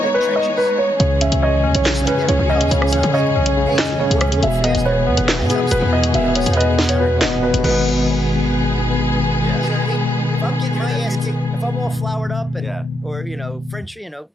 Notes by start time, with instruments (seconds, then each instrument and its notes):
Already playing: string section G#3 B3 D#4 C#5
0.04 grand piano C#5
0.14 grand piano B4
0.36 grand piano D#5
0.57 grand piano B4
0.78 grand piano C#5
1.00 808-style bass C#2, tine electric piano C#3, string section E3 G#3 C#4 G#4, grand piano C#5, closed hi-hat
1.21 tine electric piano C#4, grand piano E5, closed hi-hat
1.32 808-style bass C#2, closed hi-hat
1.42 tine electric piano C#5, grand piano D#5
1.64 808-style bass D#2, tine electric piano C#4
1.75 808-style bass B1, grand piano C#5, closed hi-hat
1.85 tine electric piano C#3, snare, clap
2.07 tine electric piano C#4, grand piano B4, closed hi-hat
2.28 808-style bass C#2, tine electric piano C#3, grand piano C#5, closed hi-hat
2.39 808-style bass C#2
2.50 tine electric piano C#4, grand piano D#5
2.61 808-style bass E2, closed hi-hat
2.71 808-style bass C#2, tine electric piano C#3, grand piano C#5, closed hi-hat
2.82 cross-stick
2.92 808-style bass D#2, tine electric piano C#4, grand piano C#5, closed hi-hat
3.03 808-style bass C#3, closed hi-hat
3.14 tine electric piano C#5, grand piano D#5
3.36 808-style bass B1, tine electric piano C#4
3.46 grand piano C#5, closed hi-hat
3.57 tine electric piano C#3
3.78 tine electric piano C#4, grand piano D#5, snare, clap, closed hi-hat
3.99 tine electric piano C#3, grand piano C#5
4.11 808-style bass C#2, closed hi-hat
4.21 tine electric piano C#4, cross-stick, closed hi-hat
4.32 808-style bass E2, closed hi-hat
4.42 808-style bass E1, tine electric piano B2, string section G#3 B3 G#4, grand piano E5, closed hi-hat
4.64 tine electric piano B3, grand piano D#5, closed hi-hat
4.75 808-style bass E1, closed hi-hat
4.85 tine electric piano B4, grand piano C#5
5.07 808-style bass E2, tine electric piano B3
5.17 808-style bass E1, grand piano B4, closed hi-hat
5.28 tine electric piano B2, snare, clap
5.39 808-style bass G#2
5.50 tine electric piano B3, grand piano G#4, closed hi-hat
5.71 808-style bass E1, tine electric piano B2, grand piano B4, closed hi-hat
5.82 808-style bass E2
5.92 tine electric piano B3, grand piano D#5
6.04 closed hi-hat
6.14 808-style bass E1, tine electric piano B2, grand piano E5, closed hi-hat
6.35 tine electric piano B3, grand piano C#5, closed hi-hat
6.46 808-style bass E2, closed hi-hat
6.53 tine electric piano B4, grand piano D#5, closed hi-hat
6.61 closed hi-hat
6.78 tine electric piano B3, snare
6.89 grand piano C#5, closed hi-hat
7.00 tine electric piano B2, grand piano B4
7.21 808-style bass D#1, tine electric piano B3, grand piano D#5, snare, clap, closed hi-hat
7.43 tine electric piano B2, grand piano B4
7.53 808-style bass E1, closed hi-hat
7.58 tine electric piano B2
7.62 808-style bass G#1, tine electric piano D#3 G#3, string section D#3 G#3 B3 G#4, grand piano B4, crash
7.70 tine electric piano B3